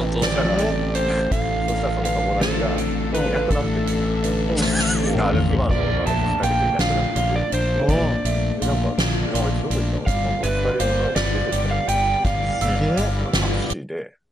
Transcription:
Already playing: A1 A2 E3 A3 C4 G4 B4 A5
0.22 G3 C5 D5, snare, closed hi-hat
0.58 C4 A4, closed hi-hat
0.95 G4 C5, closed hi-hat
1.31 A1 A2 D4 F4 A4 F5, kick, closed hi-hat
1.68 closed hi-hat
2.05 D3 B4 F5, closed hi-hat
2.41 A3 A4 C5, snare, closed hi-hat
2.78 C4 A4, closed hi-hat
3.14 F4 B4, closed hi-hat
3.50 A1 A2 A4 E5, kick, closed hi-hat
3.87 closed hi-hat
4.24 D3 B4, closed hi-hat
4.60 A3 C5, snare
4.79 snare
4.97 C4 A4
5.15 mid tom
5.33 F4, mid tom
5.52 floor tom
5.69 A#1 A#2 A3 D4 D5, kick, crash
6.05 A#1 A3 E5 A5, closed hi-hat
6.42 A#1 F4 F5 G5, closed hi-hat
6.79 A#1 D4 F5, snare, closed hi-hat
7.16 A#1 F4 D5, closed hi-hat
7.36 D5
7.52 A#1 D4 C5, closed hi-hat
7.89 A#1 A#2 D5, kick, closed hi-hat
8.25 A#1 A3 E5, closed hi-hat
8.62 A#1 F4 F5, closed hi-hat
8.98 A#1 D4, snare, closed hi-hat
9.34 A#1 F4 D5, closed hi-hat
9.70 A#1 D4, closed hi-hat
10.06 G1 G2 G3 F4 D5 F5, kick, closed hi-hat
10.43 G1 G3 B4 E5, closed hi-hat
10.79 G1 G4 C5 F5, closed hi-hat
11.15 G1 B3 D5, snare, closed hi-hat
11.52 G1 G4 D5, closed hi-hat
11.71 F5
11.88 G1 B3 G5, closed hi-hat
12.25 G1 G2 E3 D5 F5, kick, closed hi-hat
12.61 G1 G3 E6, closed hi-hat
12.97 G1 G4 F5, closed hi-hat
13.33 G1 B3, snare, closed hi-hat
13.70 G1 G4 D5, closed hi-hat

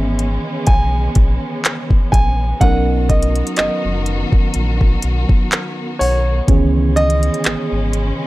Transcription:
Already playing: G#1 C#3 D#3 E3 G#3 B3 C#4 G#4 E5
0.19 closed hi-hat
0.67 B1 G#5, kick, closed hi-hat
1.15 A#1, kick, closed hi-hat
1.65 clap, closed hi-hat
1.90 kick
2.12 A#1 G#5, kick, closed hi-hat
2.60 B1 D#3 F#3 B3 C#4 D#4 F#4 A#4 D#5 F#5, kick, closed hi-hat
3.09 D#5, kick, closed hi-hat
3.23 closed hi-hat
3.36 closed hi-hat
3.47 closed hi-hat
3.56 F#1 D#5, clap, closed hi-hat
3.85 F#1
4.06 closed hi-hat
4.32 kick
4.54 A#1, closed hi-hat
4.81 kick
5.02 B1, closed hi-hat
5.29 kick
5.52 clap, closed hi-hat
5.99 B1 C#5 F#5, open hi-hat
6.47 C#2 C#3 D#3 E3 G#3 B3 C#4 G#4, kick, closed hi-hat
6.96 D#5, closed hi-hat
7.10 closed hi-hat
7.23 closed hi-hat
7.34 closed hi-hat
7.44 G#1, clap, closed hi-hat
7.72 G#1
7.93 closed hi-hat

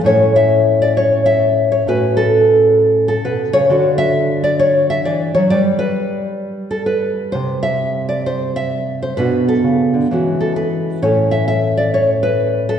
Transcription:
0.04 A2 C#4 E4 A4 C#5
0.36 E5
0.82 D5
0.97 C#5
1.26 E5
1.72 C#5
1.87 A2 C#4 F#4 B4
2.17 A4
3.08 A4
3.24 B2 B4
3.53 C#3 C#5
3.69 D3 D4 F#4 A4
3.98 E5
4.44 D5
4.59 C#5
4.90 E5
5.05 E3 D5
5.35 F#3 C#5
5.50 G3 G4 B4 D5
5.79 B4
6.71 A4
6.86 B4
7.32 C3 C5
7.63 E5
8.09 D5
8.26 C5
8.56 E5
9.02 C5
9.17 B2 B3 D4 F#4 B4
9.48 A4
9.64 C#3
9.94 D3
10.11 E3 G#3 C#4 F#4
10.41 A4
10.56 B4
11.02 A2 C#4 E4 A4 C#5
11.31 E5
11.48 E5
11.77 D5
11.94 C#5
12.23 B4
12.69 A4

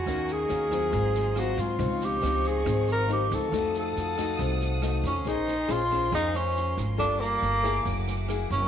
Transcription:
Already playing: F#4 G#5
0.06 D#2 D#3 A#3 C#4 F#4 A#4 D#5 C#6, kick, cross-stick, snare
0.28 snare
0.33 G#4
0.49 D#2 A#3 C#4 F#4, snare
0.71 F#3 C4 F4, kick, cross-stick, snare
0.92 G#1 G#2 F5 C6, kick, snare
1.14 snare
1.35 F#3 C4 F4, cross-stick, snare
1.40 F#4
1.57 G#2 F4, kick, snare
1.78 C#2 C#3 F3 C4 D#4 D#5 C#6, kick, snare
2.01 G4, snare
2.21 C#2 F3 C4 D#4, cross-stick, snare
2.44 G#4, kick, snare
2.65 G#1 G#2 F3 C4 D#4, kick, cross-stick, snare
2.87 snare
2.92 A#4
3.08 F3 C4 D#4, snare
3.13 G4
3.31 C#2 A4, kick, snare
3.49 F2 F3 A4 F5 F#5 D#6, kick, cross-stick, snare
3.53 A3 D#4 F#4
3.74 snare
3.79 A4
3.96 F2, snare
4.17 A3 D#4 F#4, kick, cross-stick, snare
4.39 C2 C3, kick, snare
4.61 snare
4.82 A3 D#4 F#4, cross-stick, snare
5.04 F2 C#4, kick, snare
5.24 A#1 A#3 C#4 D#4 G#4 A#4 C5 G#5 C6, kick, snare
5.48 snare
5.68 A#1 C#4 F4 G#4 C5, cross-stick, snare
5.90 C#4 G#4 C5, kick, snare
6.11 F2 F3 C#4 D#4 G#4 C5, kick, cross-stick, snare
6.34 C#4, snare
6.56 snare
6.77 G#1, kick, snare
6.98 G1 G3 A#3 D4 F4 A4 F5 G5 A5 D6, kick, cross-stick, snare
7.20 A#3, snare
7.42 G1, snare
7.62 A#3 E4 G#4, kick, cross-stick, snare
7.83 F#1 F#3 G#4 E5 F#5, kick, snare
8.07 snare
8.28 A#3 E4 G#4, cross-stick, snare
8.50 F#1 C#4, kick, snare

